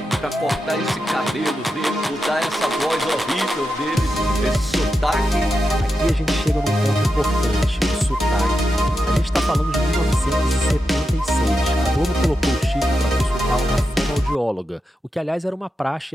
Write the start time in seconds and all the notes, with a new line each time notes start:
Already playing: C3 G#3 G4, riser
0.12 G#3 D#4 G4 C5 D#5, kick, clap, closed hi-hat
0.32 F5, closed hi-hat
0.51 G#3 D#4 G4 C5 D#5, kick, clap, closed hi-hat
0.70 closed hi-hat
0.80 G#3 D#4 G4 C5 D#5
0.89 D#3 G#3 A#3 D#4 F4 G#4 A#4 D#5 C6, kick, clap, closed hi-hat
0.99 C6
1.08 G#3 D#4 F4 A#4 D#5 C6, clap, closed hi-hat
1.18 C6
1.28 kick, clap, closed hi-hat
1.37 G#3 D#4 F4 A#4 D#5
1.47 clap, closed hi-hat
1.66 G#3 D#4 F4 A#4 D#5 C6, kick, clap, closed hi-hat
1.76 C6
1.85 G#3 D#4 F4 A#4 D#5 C6, clap, closed hi-hat
1.95 C6
2.05 kick, clap, closed hi-hat
2.14 G#3 D#4 F4 A#4 D#5
2.24 clap, closed hi-hat
2.43 G#3 D#4 F4 A#4 D#5 C6, kick, clap, closed hi-hat
2.53 C6, clap
2.62 G#3 D#4 F4 A#4 D#5 C6, clap, closed hi-hat
2.72 C6, clap
2.82 G#3 D#4 F4 A#4 D#5 C6, kick, clap, closed hi-hat
2.91 C6, clap
3.01 G#3 D#4 F4 A#4 D#5 C6, clap, closed hi-hat
3.10 C6, clap
3.20 G#3 D#4 F4 A#4 D#5 C6, kick, clap, closed hi-hat
3.29 C6, clap
3.39 G#3 D#4 F4 A#4 D#5 C6, clap, closed hi-hat
3.49 C6, clap
3.58 C6
3.68 C6
3.78 C6
3.87 C6
3.97 G#1 G#3 D#4 G4 C5 D#5 C6, kick, closed hi-hat, crash, impact
4.07 C6
4.16 G#1 G#3 D#4 G4 C5 D#5 C6, closed hi-hat
4.26 C6
4.35 closed hi-hat
4.45 G#1 G#3 D#4 G4 C5 D#5
4.55 kick, cross-stick, closed hi-hat
4.74 G#1 G#3 D#4 G4 C5 D#5, snare, closed hi-hat
4.93 kick, closed hi-hat
5.03 C6
5.12 G#1 G#3 D#4 G4 C5 D#5 A#5, closed hi-hat
5.32 F5, closed hi-hat
5.41 G#1 G#3 D#4 G4 C5 D#5
5.51 G#1 G#3 D#4 G4 C5 D#5 F5, closed hi-hat
5.61 F5
5.70 G#1 G#3 D#4 G4 C5 D#5 G5, closed hi-hat
5.80 G5, kick
5.89 closed hi-hat
5.99 G#1 G#3 D#4 G4 C5 D#5
6.09 kick, cross-stick, closed hi-hat
6.28 G#1 G#3 D#4 G4 C5 D#5, snare, closed hi-hat
6.47 F5, kick, closed hi-hat
6.66 G#2 G#3 D#4 G4 C5 D#5, closed hi-hat
6.86 closed hi-hat
6.95 G#2 G#3 D#4 G4 C5 D#5
7.05 A#1 G#3 D#4 F4 A#4 D#5 C6, kick, closed hi-hat
7.15 C6
7.24 A#1 G#3 D#4 F4 A#4 D#5 C6, closed hi-hat
7.34 C6
7.43 closed hi-hat
7.53 A#1 G#3 D#4 F4 A#4 D#5
7.63 kick, cross-stick, closed hi-hat
7.82 A#1 G#3 D#4 F4 A#4 D#5, snare, closed hi-hat
8.01 kick, closed hi-hat
8.11 C6
8.20 A#1 G#3 D#4 F4 A#4 D#5 A#5, closed hi-hat
8.39 C6, closed hi-hat
8.49 A#1 G#3 D#4 F4 A#4 D#5
8.58 A#1 G#3 D#4 F4 A#4 D#5, closed hi-hat
8.78 A#1 G#3 D#4 F4 A#4 D#5 C6, closed hi-hat
8.88 kick
8.97 D#6, closed hi-hat
9.07 A#1 G#3 D#4 F4 A#4 D#5 D#6
9.16 kick, cross-stick, closed hi-hat
9.35 A#1 G#3 D#4 F4 A#4 D#5 D#6, snare, closed hi-hat
9.55 kick, closed hi-hat
9.74 A#1 G#3 D#4 F4 A#4 D#5, closed hi-hat
9.93 A#1 G#3 D#4 F4 A#4 F5, closed hi-hat
10.12 C2 C4 D#4 G4 A#4 D#5 C6, kick, closed hi-hat
10.22 C6
10.32 C2 C4 D#4 G4 A#4 D#5 C6, closed hi-hat
10.41 C6
10.51 closed hi-hat
10.61 C2 C4 D#4 G4 A#4 D#5
10.70 kick, cross-stick, closed hi-hat
10.89 C2 C4 D#4 G4 A#4 D#5, snare, closed hi-hat
11.09 kick, closed hi-hat
11.19 C6
11.28 C2 C4 D#4 G4 A#4 D#5 A#5, closed hi-hat
11.47 F5, closed hi-hat
11.57 C2 C4 D#4 G4 A#4 D#5
11.66 C2 C4 D#4 G4 A#4 D#5 F5, closed hi-hat
11.76 F5
11.85 C2 C4 D#4 G4 A#4 D#5 G5, closed hi-hat
11.95 G5, kick
12.05 closed hi-hat
12.15 C2 C4 D#4 G4 A#4 D#5
12.24 kick, cross-stick, closed hi-hat
12.43 C2 C4 D#4 G4 A#4 D#5, snare, closed hi-hat
12.62 F5, kick, closed hi-hat
12.82 C2 C4 D#4 G4 A#4 D#5, closed hi-hat
13.01 closed hi-hat
13.11 C2 C4 D#4 G4 A#4 D#5
13.20 F1 G#3 F4 G4 A#4 D#5 C6, kick, closed hi-hat
13.30 C6
13.39 F1 G#3 F4 G4 A#4 D#5 C6, closed hi-hat
13.49 C6
13.59 closed hi-hat
13.68 F1 G#3 F4 G4 A#4 D#5
13.78 kick, cross-stick, closed hi-hat
13.97 F1 G#3 F4 G4 A#4 D#5, snare, closed hi-hat
14.16 kick, closed hi-hat
14.26 C6